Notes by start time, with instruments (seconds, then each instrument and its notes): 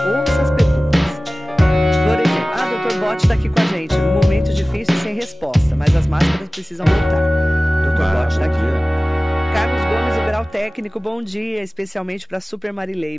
Already playing: harp C#3 G#3 F4 C#5 F5 G#5, flute F6
0.14 harp G#4 C#5
0.25 fingered electric bass D2, harp D3 A#3 G#4 C5, closed hi-hat, sleigh bells
0.59 fingered electric bass D2, kick, closed hi-hat, shaker, sleigh bells
0.93 harp D5 G#5, snare, closed hi-hat, sleigh bells
1.26 harp A#4 F5, shaker, sleigh bells
1.48 harp G#4 D5
1.58 fingered electric bass D#2, harp D#3 A#3 F#4 C#5, horn section F#3 F#4, kick, closed hi-hat, sleigh bells
1.92 shaker, sleigh bells
2.25 horn section D#3 D#4, snare, closed hi-hat, sleigh bells
2.57 horn section F#3 F#4, shaker, sleigh bells
2.90 closed hi-hat, sleigh bells
3.23 fingered electric bass C#2, kick, closed hi-hat, shaker, sleigh bells
3.57 snare, closed hi-hat, sleigh bells
3.89 fingered electric bass C2, harp D#3 A#3 F#4 C#5, shaker, sleigh bells
4.22 fingered electric bass C#2, kick, closed hi-hat, sleigh bells
4.56 shaker, sleigh bells
4.89 snare, closed hi-hat, sleigh bells
5.21 shaker, sleigh bells
5.54 fingered electric bass D2, kick, closed hi-hat, sleigh bells
5.87 fingered electric bass D2, kick, snare, closed hi-hat, shaker, sleigh bells
6.20 snare, closed hi-hat, sleigh bells
6.53 closed hi-hat, shaker, sleigh bells
6.82 harp D#3 A#3
6.86 fingered electric bass D#2, horn section D#3 C#4 F#4, harp F#4, flute F#6, kick, snare, sleigh bells
6.91 harp C#5